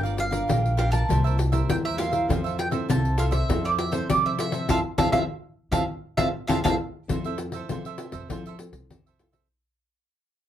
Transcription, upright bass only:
Already playing: G1
0.50 A#1
1.10 C2
1.69 E2
2.29 F2
2.90 C2
3.49 F2
4.10 F3
4.69 F2
4.98 F2
5.12 F2
5.71 F2
6.17 F2
6.49 F2
6.65 F2
7.09 F2
7.70 F3
8.13 F2
8.30 F3
8.72 C2
8.90 F2

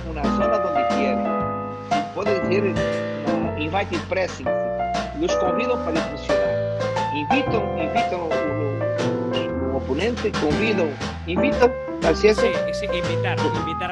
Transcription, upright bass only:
Already playing: B1
0.39 E1
1.24 muted upright bass stroke
1.40 G#1
2.25 G#1
2.42 A1
3.43 F#1
4.43 B1
5.44 E2
5.95 B1
6.45 A1
7.46 E1
8.47 A1
9.33 G#1
9.49 E1
10.50 A1
11.00 E2
11.51 D2
12.02 C2
12.52 B1
13.03 A1
13.53 E1

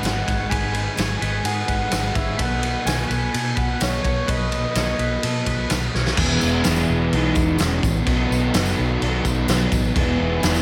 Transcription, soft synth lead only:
0.02 F#5
0.49 G#5
1.22 G#5
1.45 F#5
2.15 E5
2.41 F#5
2.86 G#5
3.12 G#5
3.58 F#5
3.83 C#5
4.30 D#5
6.21 B3
7.16 D#4
7.64 C#4
7.86 B3
9.94 B3

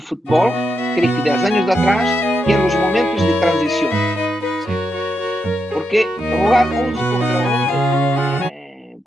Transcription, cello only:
0.29 B2
1.03 B2
1.76 E2
2.47 C#2
3.18 F#2
3.92 G#2
4.68 F#2
5.45 F#2
6.21 D#2
6.96 B2
7.70 C#3
8.41 D#3

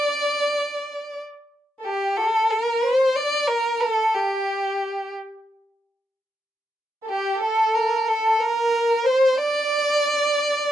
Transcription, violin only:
Already playing: D5
1.85 G4
2.17 A4
2.50 A#4
2.82 C5
3.16 D5
3.48 A#4
3.80 A4
4.15 G4
7.10 G4
7.43 A4
7.75 A#4
8.09 A4
8.41 A#4
9.06 C5
9.38 D5

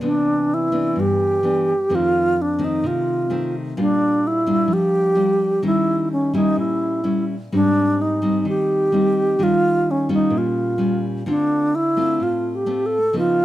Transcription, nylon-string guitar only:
0.01 C3 E3 B3 D4
0.72 E3 B3 D4
0.96 G2
1.43 E3 B3 D4
1.89 F2 D#3 A3 C4
2.59 D#3 A3 C4
2.84 C3
3.30 D#3 A3 C4
3.77 A#2 G3 D4 F4
4.46 G3 D4 F4
4.68 F3
5.15 G3 D4 F4
5.62 D#3 G3 C#4 E4
6.34 G3 C#4 E4
6.56 A#2
7.04 G3 C#4 E4
7.52 G#2 G3 C4
8.22 G3 C4 D#4
8.45 D#3
8.92 G3 C4 D#4
9.39 D#3 G3 C#4 F4
10.09 G3 C#4 F4
10.30 A#2
10.78 G3 C#4 F4
11.26 D3 A3 C4 F4
11.97 A3 C4 F4
12.20 A2
12.66 A3 C4 F4
13.13 C#3 F3 B3 D#4

